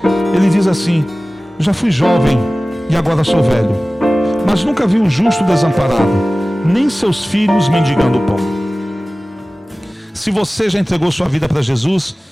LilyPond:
\new Staff \with { instrumentName = "Grand piano" } { \time 4/4 \key ees \lydian \tempo 4 = 121 << { r1 | r1 | r2 r8 <a' f''>8 <f' d''>8 c''8~ | c''8 r2 r8 <f' d'' bes''>8 <a' f''>8~ |
<a' f''>8 r2. r8 | } \\ { <g ees' f' bes'>1 | <a c' f' c''>2~ <a c' f' c''>8 <a c' f' c''>4. | <a d' f' c''>1 | <g d' f' bes'>1 |
<g ees' f' bes'>1 | } >> }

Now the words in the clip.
ele diz assim: Já fui jovem e agora sou velho, mas nunca vi o justo desamparado, nem seus filhos mendigando o pão. Se você já entregou sua vida para Jesus,